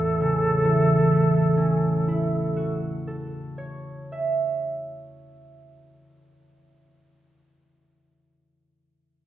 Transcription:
Already playing: A1 E2 A2 C#4 E4 F#4 A4
0.20 C#3
0.64 E3
1.11 A3
1.57 C#4
2.08 E4
2.56 F#4
3.07 A4
3.58 C#5
4.12 E5

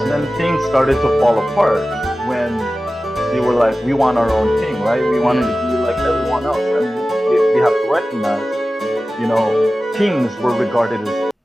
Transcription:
Already playing: A1 B4
0.06 E3 A3 C4 E4
0.22 A3 C4 E4
0.34 E3 A3 C4 E4 C5
0.62 E3 A3 C4 E4 E5
0.79 A3 C4 E4
0.91 D2 A2 E3 A3 D4 F#4 D5
1.19 E3 A3 D4 F#4 E5
1.36 E3 A3 D4 F#4 C5
1.47 E3 A3 D4 F#4 D5
1.75 E3 A3 D4 F#4 E5
1.91 E3 A3 D4 F#4 F#5
2.03 E2 E3 G3 B3 G4
2.19 A4
2.30 E3 G3 B3 G4
2.46 G3 B3 G4
2.59 E3 G3 B3 G4 B4
2.76 D5
2.87 E3 G3 B3 G4 E5
3.04 G3 B3 G4 D5
3.15 A1 A2 E3 A3 C4 E4 D5
3.42 E3 A3 C4 E4 A4
3.59 A3 C4 E4
3.72 E3 A3 C4 E4
4.00 E3 A3 C4 E4
4.16 A3 C4 E4
4.28 D2 A2 D3 A3 D4 F#4 A4
4.44 B4
4.57 D3 A3 D4 F#4
4.72 D3 A3 D4 F#4
4.84 D3 A3 D4 F#4 C5
5.13 D3 A3 D4 F#4 D5
5.29 D3 A3 D4 F#4
5.41 E2 E3 G3 B3 G4 E5
5.69 E3 G3 B3 G4
5.85 G3 B3 G4
5.97 C#2 C#4 F4 G#4 B4
6.25 C#4 F4 G#4 B4
6.41 F4 G#4 B4
6.53 F#3 A3 C#4 A4 C#5
6.71 B4
6.80 F#3 A3 C#4 A4
6.97 A3 C#4 A4
7.09 F#3 A3 C#4 A4 C#5
7.27 D5
7.37 F#3 A3 C#4 A4 C#5
7.55 B4
7.66 C#4 E4 G#4 C#5
7.81 E4 G#4 C#5
7.92 C#4 E4 G#4 B4 C#5
7.96 C#5
8.11 E4 G#4 C#5
8.23 C#4 E4 G#4 C#5
8.38 B4
8.51 C#4 E4 G#4 C#5
8.79 D2 A2 D3 A3 D4 F#4 C#5
8.95 D3 A3 D4 F#4 B4
9.08 D3 A3 D4 F#4 A4
9.23 D3 A3 D4 F#4
9.35 D2 A2 D3 A3 D4 F#4 C#5
9.53 D5
9.64 D3 A3 D4 F#4 C#5
9.81 B4
9.92 E3 G#3 B3 E4 B4
10.10 C#5
10.20 E3 G#3 B3 E4
10.24 B4
10.37 G#3 B3 E4 D5
10.48 E3 G#3 B3 E4 C#5
10.69 B4
10.76 E3 G#3 B3 E4 B4
11.05 F#3 A3 C#4 F#4 C#5
11.22 B4

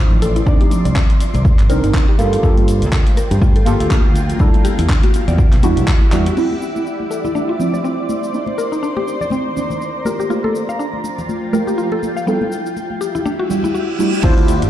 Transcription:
Already playing: F3 D4 E4 F4 C5 D5 C6
0.11 A1, muted conga
0.22 A4, open hi-hat, high conga, shaker
0.36 E4, closed hi-hat, shaker
0.46 D#3 C4 D4 D#4 D5, kick, muted conga, shaker
0.60 G4, closed hi-hat, high conga
0.65 C5
0.71 open hi-hat, muted conga, shaker
0.85 C2 D5, closed hi-hat, shaker
0.96 C4, kick, clap, shaker
1.10 closed hi-hat, muted conga, high conga
1.20 open hi-hat, shaker
1.34 C2, open hi-hat, muted conga, low conga, shaker
1.45 kick, high conga, shaker
1.59 G1, clap, closed hi-hat
1.69 C2 C4 D4 D#4 A#4, open hi-hat, muted conga, low conga, shaker
1.84 G1 D#4, closed hi-hat, high conga, shaker
1.94 D4, kick, clap, muted conga, shaker
2.08 G4
2.18 G2 A#3 F4 G4 A4, open hi-hat, high conga, shaker
2.33 F5, closed hi-hat, muted conga, shaker
2.42 G2 A#3 D4 F4 G4 A4, kick, shaker
2.48 G5
2.57 closed hi-hat, muted conga, high conga
2.68 open hi-hat, shaker
2.75 A#3
2.82 D2, closed hi-hat, shaker
2.92 kick, clap, muted conga, shaker
3.07 closed hi-hat, high conga
3.16 A#4, open hi-hat, muted conga, shaker
3.31 G2 G4, closed hi-hat, low conga, shaker
3.42 F4, kick, high conga, shaker
3.55 A4, closed hi-hat, muted conga
3.65 G1 A#3 F4 G4 A4, open hi-hat, shaker
3.80 D2 F5, closed hi-hat, muted conga, high conga, shaker
3.91 D4, kick, clap, shaker
4.05 D2
4.15 open hi-hat, muted conga, high conga, shaker
4.30 closed hi-hat, shaker
4.39 G3 D4 E4 A4, kick, muted conga, shaker
4.54 closed hi-hat, high conga
4.65 G4, open hi-hat, shaker
4.78 E2 E4 G4, closed hi-hat, muted conga, shaker
4.89 D4, kick, clap, shaker
5.02 F#4, closed hi-hat, muted conga, high conga
5.14 open hi-hat, shaker
5.28 E2 D5, open hi-hat, low conga, shaker
5.38 B3, kick, muted conga, high conga, shaker
5.53 B1, clap, closed hi-hat
5.63 E2 G3 D4 E4 F#4, open hi-hat, muted conga, low conga, shaker
5.77 B1, closed hi-hat, high conga, low conga, shaker
5.88 kick, clap, shaker
6.01 muted conga
6.12 E2 G3 B3 D4 E4 F#4, clap, open hi-hat, high conga, shaker
6.26 E4, closed hi-hat, muted conga, shaker
6.36 F3 C4 D4 E4, crash, muted conga, shaker
6.51 high conga
6.62 shaker
6.76 muted conga, shaker
6.87 shaker
6.92 C5
7.00 high conga
7.11 A4, shaker
7.24 E4, muted conga, low conga, shaker
7.35 D4, high conga, shaker
7.49 F4
7.59 F3 C4 D4 E4, muted conga, shaker
7.74 D5, high conga, shaker
7.84 C4, shaker
8.09 muted conga, high conga, shaker
8.23 shaker
8.33 D#3 A#3 C4 D4 D#4, shaker
8.46 muted conga, high conga
8.58 A#4, shaker
8.72 D#4, shaker
8.83 D4, shaker
8.97 G4, muted conga, high conga
9.08 A#5, shaker
9.21 D5, low conga, shaker
9.30 C4, muted conga, high conga, shaker
9.56 A#3 C4 D4 D#4, low conga, shaker
9.70 high conga, low conga, shaker
9.81 muted conga, shaker
10.05 A3 A#3 F4 G4 A#4, high conga, shaker
10.19 G4, muted conga, shaker
10.29 A3 A#3 F4 G4, shaker
10.44 A4, high conga
10.55 shaker
10.69 F5 G5, muted conga, shaker
10.79 D4, shaker
10.93 high conga
11.04 muted conga, shaker
11.18 low conga, shaker
11.29 high conga, shaker
11.52 A3 A#3 F4 G4 A#4, muted conga, shaker
11.67 G4, high conga, shaker
11.78 F4, shaker
11.92 A4, muted conga
12.03 high conga, shaker
12.17 F5, shaker
12.26 G3 B3 D4 E4 A4, shaker
12.39 G4, muted conga, high conga
12.52 shaker
12.66 shaker
12.77 muted conga, shaker
12.90 high conga
12.99 G4 F#5, shaker
13.15 E4 D5, low conga, shaker
13.25 D4, reverse cymbal, muted conga, high conga, shaker
13.39 F#4
13.49 G3 D4 E4 F#4, low conga, shaker
13.63 E4, muted conga, high conga, low conga, shaker
13.74 F#4, shaker
13.99 G3 D4 E4 F#4, high conga, shaker
14.13 muted conga, shaker
14.23 D2 C4 D4 E4 F4 C5, kick, crash, muted conga, shaker
14.37 closed hi-hat, high conga
14.48 open hi-hat, shaker
14.62 A1, closed hi-hat, muted conga, shaker

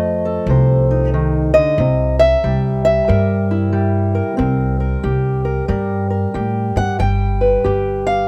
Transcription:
Already playing: F2 F3 A3 D#5
0.25 A4
0.47 C2 C3 C5
0.91 D#4
1.14 D#3
1.54 D3 D#5
1.78 C2 C3
2.19 E5
2.44 C2 G3
2.85 E5
3.08 G2 G3 A#4
3.51 E4
3.73 G3
4.15 A#4
4.37 C2 C4 A#4
4.80 A#4
5.03 C2 G4
5.45 A#4
5.68 G2 G3 A#4
6.10 A#4
6.34 A2 G4
6.76 G2 F#5
6.99 G1 G3 G5
7.41 B4
7.64 G1 G4
8.07 F5

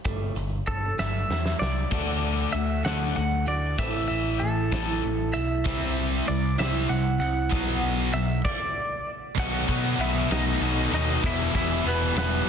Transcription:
0.04 G1 G3 A3 D4, kick, closed hi-hat
0.35 G1 G3 A3, closed hi-hat
0.66 G1 A4, kick, closed hi-hat
0.98 G1 G3 A3 D4 E5, snare
1.30 E2 G3 A3, snare
1.46 snare
1.59 C2 G3 A3 D5, snare
1.91 D2 D3 A3 D4 F#4, kick, crash
2.22 closed hi-hat
2.53 D2 D3 A3 D4 E5, closed hi-hat
2.57 F#4
2.83 D2 D3 A3 D4 F#4 F#5, snare, closed hi-hat
2.87 A3
3.16 D2 D3 A3 F#5, closed hi-hat
3.46 D2 D4 F#4 D5, closed hi-hat
3.50 A3
3.77 A1 A2 E3 A3 C4 E4 E5, kick, closed hi-hat
4.08 A1 E5, closed hi-hat
4.40 A1 A2 E3 A3 C4 E4 A4, closed hi-hat
4.71 A1 A2 E3 A3 C4 E4, kick, snare, closed hi-hat
5.02 A1 A2 E3, closed hi-hat
5.33 B1 A3 C4 E4 E5, closed hi-hat
5.64 C2 C3 G3 C4 E4, kick, closed hi-hat
5.96 closed hi-hat
6.26 C2 C3 G3 C4 E4 D5, closed hi-hat
6.57 C2 C3 G3 C4 E4 E5, snare, closed hi-hat
6.89 C2 C3 G3 F#5, closed hi-hat
7.20 C2 C4 E4 F#5, closed hi-hat
7.24 G3
7.51 B1 B2 F#3 B3, kick, closed hi-hat
7.55 D4
7.83 B1, closed hi-hat
8.14 B1 B2 F#3 B3 E5, closed hi-hat
8.18 D4
8.45 D5, kick, crash
9.36 B1 B2 D#3 F#3 B3 D#4 F#4 A4 F#5 A5 B5 D#6, kick, crash
9.67 B2 D#3 F#3 B3 D#4, kick, ride
9.98 B1 B2 D#3 F#3 B3 D#4 E4 E5, ride
10.29 B1 B2 D#3 F#3 B3 D#4 D#5, snare, ride
10.59 B1 B2 D#3 D#4, ride
10.63 B2 F#3 B3
10.90 D#2 B2 D#3 F#3 D#4, ride
10.94 B2 F#3 B3 D#4 D#5
11.22 E1 E3 G3 B3 E4 G4 E6, kick, ride
11.26 E2 B2 E3 E5
11.53 E1 E3 G3 B3 E4 E5, kick, ride
11.57 E2 B2 E3
11.85 E1 E2 B2 E3 G3 B3 E4 B4, ride
12.16 E1 E2 B2 E3 G3 B3 E4 B4, snare, ride
12.46 E3

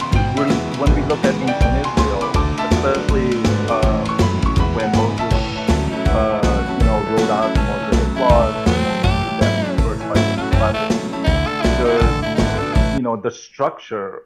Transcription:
Already playing: E3 G#3 B3 E4
0.00 E2 C#3 B3 C6
0.12 E2 G#2 B2 G5, kick, ride
0.35 E2 B2 E5, muted upright bass stroke, ride
0.48 E2 C#3 E3 G#3 B3 E4, snare, ride
0.52 G#3 B3
0.71 E2 C#3 B3 E4, muted upright bass stroke, ride
0.86 G#1 E2 B2 E3 G#3 B3, kick, ride
1.10 E2 B2, muted upright bass stroke, ride
1.23 A1 E2 C#3 E3 G#3 B3 E4, snare, ride
1.44 E4 F#5, muted upright bass stroke, ride
1.48 E2 C#3 B3 D5 G5
1.61 B1 E2 B2 D5 G5, kick, ride
1.84 E2 B2 G#5 C6, ride
1.97 C#2 E2 C#3 E3 G#3 B3 E4 G#5 C6, snare, ride
2.21 E2 C#3 B3 E4 B5 D6, ride
2.34 D2 D3 A3 A5 D6, kick, ride
2.58 D3 A3 E5 A5, ride
2.71 E2 D3 A3 B3 D4 F#4, snare, ride
2.94 D3 F#3 A3 B3 D4 F#4, muted upright bass stroke, ride
3.08 F#2 A2 D3 A3, kick, ride
3.31 D3 A3, muted upright bass stroke, ride
3.45 G#2 D3 A3 B3 D4 F#4, snare, ride
3.68 D3 B3 D4 F#4 D6, muted upright bass stroke, ride
3.82 A2 E3 A3 C#4, kick, ride
4.05 A2 E3 C#6, muted upright bass stroke, ride
4.19 F#2 A2 E3 F#3 A3 C#4 E4 B5, snare, ride
4.42 A2 F#3 C#4 E4 C#6, kick, ride
4.56 E2 B2 E3 G#3 B3 B5, kick, ride
4.80 E2 B2 F#5, muted upright bass stroke, ride
4.93 E2 G#2 C#3 E3 G#3 B3 E4 B5, snare, ride
5.17 E2 C#3 B3 E4 E5 A5, muted upright bass stroke, ride
5.30 A2 E3 C#5 E5 A5, kick, crash
5.55 A2 E3 C#5 E5 A5, muted upright bass stroke
5.67 D2 A2 E3 F#3 A3 C#4 E4 C#5 E5 A5, snare, open hi-hat
5.91 A2 F#3 C#4 E4 C#5 E5 A5
6.05 C#2 E2 A2 E3 C#5 E5 F#5, kick, open hi-hat
6.30 A2 E3 C#5 E5 A5
6.42 B1 A2 E3 F#3 A3 C#4 E4 F#4 C#5 E5 A5, snare, open hi-hat
6.66 A2 F#3 C#4 E4 C#5 E5 A5, muted upright bass stroke
6.80 A1 A2 E3 A4 C#5 E5 A5, kick, open hi-hat
7.04 A2 E3 C#5 E5 A5, muted upright bass stroke
7.17 G#1 A2 E3 F#3 A3 C#4 E4 F#4 C#5, snare, open hi-hat
7.21 E5 A5
7.41 A2 F#3 C#4 E4 C#5 E5 A5, muted upright bass stroke
7.55 A1 E2 A2 E3 C#4 C#5 E5 A5, kick, open hi-hat
7.78 A2 E3 C#5 E5, muted upright bass stroke
7.82 A5
7.92 B1 A2 E3 F#3 A3 C#4 E4 C#5 E5 A5, snare, open hi-hat
8.15 A2 F#3 C#4 E4 C#5 E5 A5
8.29 C#2 A2 E3 A3 C#5 E5 A5, kick, open hi-hat
8.53 A2 E3 C#5 E5 A5, muted upright bass stroke
8.66 E2 A2 E3 F#3 A3 C4 E4 C#5 E5 G#5, snare, open hi-hat
8.89 A2 F#3 C#5 E5 A5, muted upright bass stroke
9.03 E2 F#2 A2 E3 G4 C#5 E5 A5, kick, open hi-hat
9.26 A2 E3 C#5 E5 A5, muted upright bass stroke
9.40 G#2 A2 E3 F#3 A3 C#4 E4 C#5 E5 B5, snare, open hi-hat
9.64 A2 F#3 C#4 E4 C#5 E5 G#5, muted upright bass stroke
9.76 A2 E3 C#5 E5 A5, kick, open hi-hat
10.00 A2 E3 C#5 E5 G#5, muted upright bass stroke
10.13 G#2 A2 E3 F#3 A3 C#4 E4 C#5 E5 F#5, snare, open hi-hat
10.37 A2 F#3 C#4 E4 F#4 C#5 E5 A5, muted upright bass stroke
10.51 E2 F#2 A2 E3 C#4 C#5 E5 A5, kick, open hi-hat
10.74 A2 E3 A3 C#5 E5 A5, muted upright bass stroke
10.88 E2 A2 E3 F#3 A3 C#4 E4 C#5 E5 A5, snare, open hi-hat
11.12 A2 F#3 C#4 E4 C#5 E5 A5, muted upright bass stroke
11.24 D2 D3 A3 E4 D5 F#5 A5, kick, open hi-hat
11.47 D3 A3 A4 D5 F#5 A5, muted upright bass stroke
11.61 B1 D3 A3 B3 D4 E4 F#4 D5 F#5 A5, snare, open hi-hat
11.85 D3 B3 D4 E4 F#4 D5 F#5 A5
11.97 A2 A4 D5 F#5 G#5
12.01 A1 D3 A3, kick, open hi-hat
12.22 D3 A3 E4 D5 F#5 A5, muted upright bass stroke
12.35 D3 A3 D4 E4 F#4 D5 F#5 A5, snare, open hi-hat
12.39 G#1 B3
12.59 D3 B3 D4 F#4 A4 D5 F#5 A5, muted upright bass stroke
12.73 A1 A2 E3 E4 C#5 E5 A5, kick, open hi-hat

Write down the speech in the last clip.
we're, when we look at ancient Israel, especially uh, when Moses, uh, you know, wrote out the Mosaic laws, you know, we can read that in the first five books of the Bible. The, you know, the structure